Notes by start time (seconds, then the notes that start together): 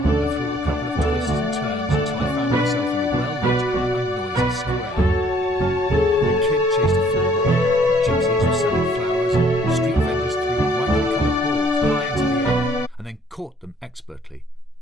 0.04 D2 D4 A4 D5 F#5, taiko
0.66 D2 D4
0.96 D2 B3 A4, taiko
1.26 D2 A3 F#4
1.89 D2 A4
2.20 D2 C#4 F#4
2.50 B1 B2 D4 B4
3.12 B1 B2 D4
3.42 B1 B2 F#4 B4
3.74 B1 B2 F#4
4.36 B1 B2 B4
4.67 B1 B2 F#4
4.97 F#1 F#2 F#4 A4 C#5 A5, taiko
5.60 F#1 F#2 C#4
5.91 F#1 F#2 G#4 A4, taiko
6.22 F#1 F#2 F#4 A4
6.85 F#1 F#2 A4
7.16 F#1 F#2 F#4
7.47 E1 E2 A4 B4 E5
8.09 E1 E2 C#4 A4
8.40 E1 E2 A4
8.56 G#4
8.71 E1 E2 E4 F#4
9.33 E1 E2 A4
9.64 E1 E2 E4
9.95 D2 F#4 A4 D5 F#5, taiko
10.57 D2 D4
10.88 D2 E4 A4
11.19 D2 D4 F#4
11.83 D2 A4
12.14 D2 C#4 F#4
12.47 B1 B2 B3 B4